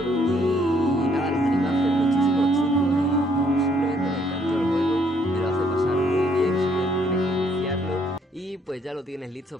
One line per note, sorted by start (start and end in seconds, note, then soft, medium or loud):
0.00 0.26 F#2 medium
0.00 0.90 C#3 medium
0.00 1.52 F#3 soft
0.00 7.50 B3 soft
0.05 0.17 F#4 medium
0.16 0.29 E4 medium
0.27 2.74 F#2 medium
0.27 0.39 F#4 medium
0.39 0.55 F#4 medium
0.53 0.88 E4 medium
0.86 3.34 C#3 medium
0.86 0.97 C#4 medium
0.95 1.03 E4 medium
1.02 1.11 C#4 medium
1.09 1.21 E4 medium
1.20 1.30 C#4 medium
1.28 1.38 E4 medium
1.37 1.67 C#4 medium
1.52 2.12 F#3 medium
1.68 2.54 C#4 medium
2.12 3.97 F#3 medium
2.54 2.77 D4 medium
2.74 5.23 F#2 medium
2.74 3.02 C#4 medium
3.02 3.25 D4 medium
3.25 4.10 C#4 medium
3.35 5.84 C#3 medium
3.97 4.61 F#3 medium
4.40 5.26 E4 medium
4.61 6.45 F#3 medium
5.24 7.69 F#2 medium
5.24 7.62 F#4 medium
5.84 8.18 C#3 medium
6.45 7.09 F#3 medium
7.09 8.18 F#3 medium
7.69 8.18 F#2 medium